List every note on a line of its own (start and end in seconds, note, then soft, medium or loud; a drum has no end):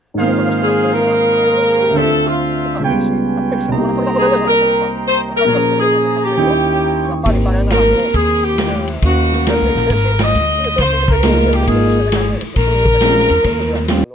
0.14 1.93 G#2 soft
0.14 1.95 D#3 soft
0.14 1.95 D#4 medium
0.14 1.06 G#4 medium
0.14 1.93 C5 medium
0.14 1.95 F5 medium
0.20 1.96 A#3 soft
0.20 1.94 C4 soft
0.25 1.99 F4 soft
0.63 0.91 G#4 medium
0.93 1.96 A#4 loud
1.07 1.96 G#4 medium
1.07 1.95 D#5 medium
1.35 1.60 D#5 soft
1.35 1.59 D#6 soft
1.51 1.79 C5 soft
1.51 1.78 C6 soft
1.65 1.89 G#4 soft
1.65 1.88 G#5 soft
1.80 2.04 G4 soft
1.80 2.03 G5 soft
1.90 2.81 D2 soft
1.90 2.83 D3 soft
1.94 2.84 C4 soft
1.94 2.84 D4 medium
1.94 2.26 A4 medium
1.94 2.84 C5 medium
1.94 2.84 E5 medium
1.94 2.85 E5 soft
2.01 2.86 F4 medium
2.26 2.85 F4 medium
2.79 3.70 C#2 soft
2.79 3.71 C#3 soft
2.84 3.73 B3 soft
2.84 3.72 F4 medium
2.84 3.74 F4 soft
2.84 3.72 B4 medium
2.84 3.73 C#5 medium
2.84 3.72 G5 medium
2.90 3.76 G3 soft
3.28 3.62 G#5 soft
3.50 3.81 B5 soft
3.68 5.47 C2 soft
3.68 5.49 C3 soft
3.68 5.49 G4 medium
3.68 4.59 C5 medium
3.68 5.49 D#5 medium
3.68 5.48 A#5 medium
3.73 5.50 A#3 soft
3.73 5.51 D#4 soft
3.79 5.53 G4 soft
4.18 4.45 G#4 medium
4.48 4.88 A#4 medium
4.61 5.47 C5 medium
4.61 5.49 G5 medium
5.07 5.20 C5 medium
5.37 5.77 A#4 medium
5.45 6.36 A#2 soft
5.45 6.37 F3 soft
5.45 6.37 C5 medium
5.45 6.36 C#5 medium
5.49 6.38 G#4 medium
5.49 6.38 C5 soft
5.49 6.38 A#5 medium
5.53 6.37 C#4 soft
5.53 6.41 G#4 soft
5.80 6.20 G#4 medium
6.24 7.12 G4 medium
6.37 7.26 D#2 soft
6.37 7.26 D#3 soft
6.37 7.26 C#4 soft
6.37 7.26 E4 medium
6.37 7.26 E4 soft
6.37 7.26 G4 medium
6.37 7.26 C#5 medium
6.37 7.26 D#5 medium
6.37 7.26 G5 medium
6.81 7.02 A#5 soft
6.92 7.12 C6 soft
7.04 7.18 C#6 soft
7.14 7.30 D#6 soft
7.26 7.96 G#1 medium
7.26 8.50 A#3 soft
7.26 8.50 C4 soft
7.26 8.50 D#4 soft
7.26 8.50 G4 soft
7.26 kick soft
7.26 ride medium
7.70 8.12 A#4 medium
7.70 snare medium
7.70 hi-hat pedal medium
7.70 ride medium
7.99 muted upright bass stroke soft
7.99 ride soft
8.14 8.99 D#2 medium
8.14 8.44 G#4 medium
8.14 kick soft
8.14 ride soft
8.44 8.88 G4 medium
8.58 snare medium
8.58 hi-hat pedal medium
8.58 ride medium
8.88 ride soft
9.02 9.58 D#2 medium
9.02 9.91 A#3 soft
9.02 9.91 C#4 soft
9.02 9.92 F#4 soft
9.02 9.45 F#4 medium
9.02 9.92 F5 soft
9.02 kick soft
9.02 ride medium
9.32 snare soft
9.47 10.21 A#4 medium
9.47 snare medium
9.47 hi-hat pedal medium
9.47 ride medium
9.62 9.75 C#2 soft
9.75 9.90 A#1 medium
9.75 snare soft
9.90 10.32 G#1 medium
9.90 kick soft
9.90 ride soft
10.19 10.80 D#5 medium
10.19 snare medium
10.19 ride medium
10.34 10.76 D2 medium
10.34 hi-hat pedal soft
10.64 ride soft
10.78 11.63 C#2 medium
10.78 11.07 C5 medium
10.78 kick soft
10.78 ride medium
11.08 11.54 A#4 medium
11.08 kick soft
11.23 11.67 G#3 soft
11.23 11.67 A#3 soft
11.23 11.67 D#4 soft
11.23 11.67 F4 medium
11.23 snare medium
11.23 hi-hat pedal medium
11.23 ride medium
11.53 11.68 G4 medium
11.53 ride soft
11.67 12.37 G#1 medium
11.67 11.95 G#3 medium
11.67 11.95 A#3 medium
11.67 11.95 D#4 medium
11.67 11.95 F4 medium
11.67 12.38 G#4 medium
11.67 kick soft
11.67 ride soft
12.12 snare medium
12.12 hi-hat pedal soft
12.12 ride medium
12.41 muted upright bass stroke soft
12.41 ride soft
12.56 13.26 A#1 medium
12.56 13.85 A#4 loud
12.56 kick soft
12.56 ride medium
12.86 kick soft
13.01 13.28 G#3 soft
13.01 13.28 C4 soft
13.01 13.28 C#4 soft
13.01 13.28 F4 medium
13.01 snare medium
13.01 hi-hat pedal medium
13.01 ride medium
13.30 13.44 E2 medium
13.30 ride soft
13.44 14.04 D#2 medium
13.44 kick soft
13.44 ride medium
13.60 snare soft
13.74 snare soft
13.88 14.04 G3 soft
13.88 14.04 C4 soft
13.88 14.04 C#4 soft
13.88 14.04 F4 medium
13.88 snare medium
13.88 hi-hat pedal medium
13.88 ride medium